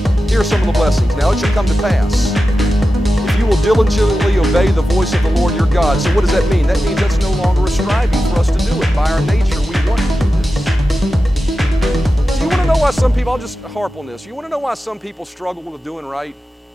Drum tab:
RD |--x---x---x---x-|--x---x---x---x-|--x---x---x---x-|--x---x---x---x-|
HH |xxoxxxoxxxoxxxox|xxoxxxoxxxoxxxox|xxoxxxoxxxoxxxox|xxoxxxoxxxoxxxox|
TB |xxxxxxxxxxxxxxxx|xxxxxxxxxxxxxxxx|xxxxxxxxxxxxxxxx|xxxxxxxxxxxxxxxx|
CP |----x-------x---|----x-x-----x---|----x-x-----x---|----x-x-----x---|
SD |r--r-----r--r--r|--r--r--r--r--r-|-r--r--r--r--r--|-r--r--r--r--r--|
BD |o---o---o---o---|o---o---o---o---|o---o---o---o---|o---o---o---o---|

RD |--x---x---x---x-|--x---x---x---x-|--x---x---x---x-|----------------|
HH |xxoxxxoxxxoxxxox|xxoxxxoxxxoxxxox|xxoxxxoxxxoxxxox|----------------|
TB |xxxxxxxxxxxxxxxx|xxxxxxxxxxxxxxxx|xxxxxxxxxxxxxxxx|----------------|
CP |----x-------x---|----x-x-----x---|----x-x-----x---|----------------|
SD |r--r-----r--r--r|--r--r--r--r--r-|-r--r--r--r--r--|----------------|
BD |o---o---o---o---|o---o---o---o---|o---o---o---o---|o---------------|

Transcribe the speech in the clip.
Here are some of the blessings. Now it shall come to pass if you will diligently obey the voice of the Lord your God. So, what does that mean? That means that's no longer a striving for us to do it. By our nature, we want to do this. So, you want to know why some people, I'll just harp on this. You want to know why some people struggle with doing right?